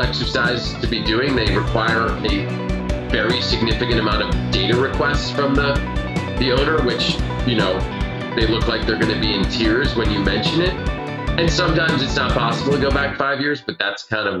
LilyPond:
<<
  \new Staff \with { instrumentName = "Clean electric guitar" } { \time 7/8 \key b \phrygian \tempo 4 = 147 a'16 fis'16 a'16 c''16 a'16 e''16 d''16 e''16 d''16 c''16 b'16 a'16 d''16 b'16 | d''16 b'16 d''16 fis''16 b'16 d''16 a'16 b'16 d''16 b'16 d''16 b'16 d''16 b'16 | d''16 b'16 d''16 fis''16 b'16 d''16 a'16 b'16 d''16 b'16 d''16 b'16 d''16 b'16 | d''16 b'16 d''16 fis''16 b'16 d''16 a'16 b'16 d''16 b'16 d''16 b'16 d''16 b'16 |
d''16 b'16 d''16 fis''16 b'16 d''16 a'16 b'16 d''16 b'16 d''16 b'16 d''16 b'16 | d''16 b'16 d''16 fis''16 b'16 d''16 a'16 b'16 d''16 b'16 d''16 b'16 d''16 b'16 | d''16 b'16 d''16 fis''16 b'16 d''16 a'16 b'16 d''16 b'16 d''16 b'16 d''16 b'16 | d''16 b'16 d''16 fis''16 b'16 d''16 a'16 b'16 d''16 b'16 d''16 b'16 d''16 b'16 |
d''16 b'16 d''16 fis''16 b'16 d''16 a'16 b'16 d''16 b'16 d''16 b'16 d''16 b'16 | g'8 r2. | }
  \new Staff \with { instrumentName = "Clean electric guitar" } { \time 7/8 \key b \phrygian << { r4 c'8 fis'4 c'8 fis'8 | r8 a'8 fis'8 b16 d'16 fis'8 d'4 | r8 a'8 fis'8 b16 d'16 fis'8 d'4 | r8 g'16 a'16 fis'8 d'8 fis'8 d'4 |
r8 g'16 a'16 fis'8 d'8 fis'8 d'4 | r8 g'16 a'16 fis'8 b16 d'8. d'4 | r8 a'8 fis'8 d'4 d'4 | r8 b'8 fis'4 fis'4. |
r4 fis'2~ fis'8 | <g b fis' b'>8 r2. | } \\ { d8 a4. a,4. | b,4 b4. fis4 | b,4 b4. fis4 | b,4 b4. fis4 |
b,4 b4. fis4 | b,4 g4. b,4 | b,4 g4. b,4 | d4 a4. a,4 |
d4 a4 d8 e8 fis8 | g,8 r2. | } >> }
  \new Staff \with { instrumentName = "Overdriven electric guitar" } { \time 7/8 \key b \phrygian r2. r8 | <b, fis b d'>4. <b, fis b d'>2 | <b, fis b d'>4. <b, fis b d'>2 | <b, fis b d'>4. <b, fis b d'>2 |
<b, fis b d'>4. <b, fis b d'>2 | <b, e b e' g'>4. <b, e b e' g'>2 | <b, e b e' g'>4. <b, e b e' g'>2 | <d a c' fis'>4. <d a c' fis'>2 |
<d a c' fis'>4. <d a c' fis'>2 | <g b d' g'>8 r2. | }
  \new Staff \with { instrumentName = "Picked electric bass" } { \clef bass \time 7/8 \key b \phrygian d,8 r16 d,8. a,,8 r16 d8 r16 c,8 | b,,4 fis,8. d,16 r16 b,8 r16 b,,8 | b,,4 fis,8. d,16 r16 b,8 r16 b,,8 | b,,4 fis,8. d,16 r16 b,8 r16 b,,8 |
b,,4 fis,8. d,16 r16 b,8 r16 b,,8 | b,,4 b,,8. g,16 r16 b,8 r16 b,,8 | b,,4 b,,8. g,16 r16 b,8 r16 b,,8 | d,4 a,,8. fis,16 r16 d8 r16 d,8 |
d,4 a,,8. fis,16 r16 d8 r16 a,,8 | g,,8 r2. | }
  \new DrumStaff \with { instrumentName = "Drums" } \drummode { \time 7/8 <hh bd>8 <hh bd sn>8 <hh sn>8 <hh bd sn>8 <hh bd sn>8 <hh bd>16 tommh16 sn16 tomfh16 | <cymc bd>8 <bd cymr>8 <cymr sn>8 <bd cymr>8 <bd cymr sn>8 <cymr sn>8 <bd cymr sn>8 | <bd cymr>8 <bd cymr>8 <cymr sn>8 <bd cymr>8 <bd cymr sn>8 <bd cymr sn>8 <bd cymr>8 | <cymc bd>8 <bd cymr>8 <cymr sn>8 <bd cymr sn>8 <bd cymr sn>8 cymr8 <bd cymr sn>8 |
<bd cymr>8 <bd cymr sn>8 <cymr sn>8 <bd cymr sn>8 <bd cymr sn>8 <bd cymr>16 sn16 sn16 sn16 | <cymc bd>8 <bd cymr>8 <cymr sn>8 <bd cymr sn>8 <bd cymr>8 cymr8 <bd cymr sn>8 | <bd cymr>8 <bd cymr>8 <cymr sn>8 <bd cymr>8 <bd cymr>8 <bd cymr sn>8 <bd cymr sn>8 | <cymc bd>8 <bd cymr>8 <cymr sn>8 <bd cymr>8 <bd cymr>8 cymr8 <bd cymr>8 |
<bd cymr>8 <bd cymr>8 <cymr sn>8 <bd cymr>8 <bd sn>8 sn16 toml16 sn16 tomfh16 | <cymc bd>4 r4 r4. | }
>>